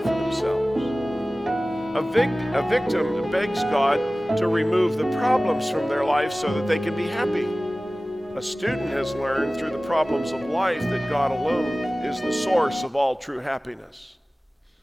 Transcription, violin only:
X:1
M:3/4
L:1/8
Q:1/4=84
K:C#m
V:1 name="Violin"
E A G2 E2 | D F B G3 | A2 F2 E F | G4- G z |
e c e c e c | d f d f d f |]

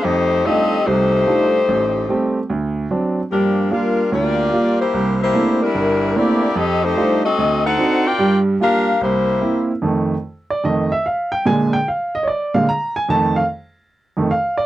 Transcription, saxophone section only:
X:1
M:4/4
L:1/8
Q:"Swing" 1/4=147
K:Fmix
V:1 name="Saxophone section"
[A,EGc]2 [CGAe]2 [A,EGc]4- | [A,EGc]4 z4 | [F,B,DG]2 [G,DFB]2 [B,FGd]3 [B,=EGc]- | [B,=EGc] [B,EGc]2 [G,DEB]3 [B,EGd]2 |
[CGAe] [A,EGc]2 [C_GAe]2 [EAc^f]2 [=FBd=g]- | [FBdg] z [DGBf]2 [B,=EGc]3 z | z8 | z8 |
z8 |]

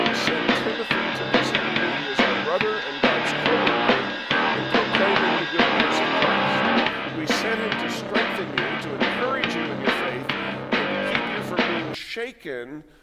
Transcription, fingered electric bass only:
X:1
M:4/4
L:1/8
Q:1/4=141
K:Cm
V:1 name="Fingered electric bass" clef=bass
C,,, B,,, C,,, z E,,, C,,, C,,, D,,, | E,,, z C,,, z3 D,,,2 | C,,, B,,, C,,, z E,,, C,,, C,,, D,,, | E,,, z C,,, E,,,2 C,,,2 E,,, |
C,,, C,,, G,,,2 B,,, C,,, C,,, C,,, | D,,, C,,, C,,, C,,, B,,, C,,, F,,, C,,, | C,,, C,,, G,,,2 B,,, C,,, C,,, C,,, |]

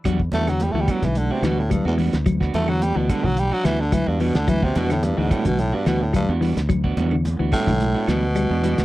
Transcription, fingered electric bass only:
X:1
M:4/4
L:1/16
Q:1/4=108
K:Em
V:1 name="Fingered electric bass" clef=bass
E,,2 E,,3 D,, z B,,,2 z D,,3 E,,2 D,,- | D,,2 E,,3 D,, z B,,,2 z D,,3 E,,2 D,,- | D,,2 E,,3 D,, z B,,,2 z D,,3 E,,2 D,,- | D,,2 E,,3 D,, z B,,,2 z D,,3 E,,2 D,, |]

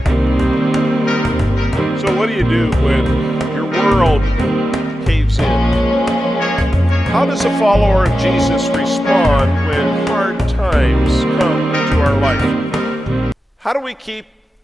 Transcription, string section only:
X:1
M:4/4
L:1/8
Q:"Swing 16ths" 1/4=90
K:Cphr
V:1 name="String section"
[E,G,B,C]4- [E,G,B,C] [E,G,B,C] [E,G,B,C] [E,G,B,C] | [E,G,B,C]3 [E,G,B,C] z [E,G,B,C]2 z | [F,A,B,D]4- [F,A,B,D] [F,A,B,D] [F,A,B,D] [F,A,B,D] | [F,A,B,D]3 [F,A,B,D] z [F,A,B,D]2 z |
[E,G,B,C]4- [E,G,B,C] [E,G,B,C] [E,G,B,C] [E,G,B,C] |]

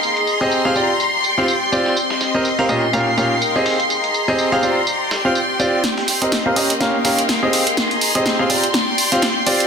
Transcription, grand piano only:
X:1
M:4/4
L:1/16
Q:"Swing 16ths" 1/4=124
K:Cm
V:1 name="Grand piano"
z3 [CGAe]2 [CGAf] [CFGd] z4 [CFGf] z2 [CFGd]2 | z3 [CGBe] z [CGBf] [B,,_DGBe] z [B,,DGBf] z [B,,DGBf] z2 [CGAe]2 z | z3 [CGAe]2 [CGAf] [CFGd] z4 [CFGf] z2 [CFGd]2 | z3 [CGBe] z [CGBf] [_DGBe] z [DGBf] z [DGBf] z2 [CGAe]2 z |
z3 [CGAe]2 [CGAf] [CFGd] z4 [CFGf] z2 [CFGd]2 |]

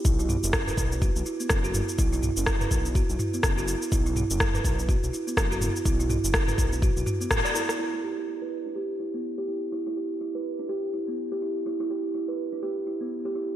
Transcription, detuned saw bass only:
X:1
M:4/4
L:1/16
Q:"Swing 16ths" 1/4=124
K:Em
V:1 name="Detuned saw bass" clef=bass
B,,,3 F,,,3 B,,,3 B,,, z2 F,,,3 z | B,,,3 F,,,3 B,,,3 B,,, z2 F,,,3 z | B,,,3 F,,,3 B,,,3 B,,, z2 F,,,3 z | B,,,3 F,,,3 B,,,3 B,,, z2 A,,, z3 |
z16 | z16 | z16 |]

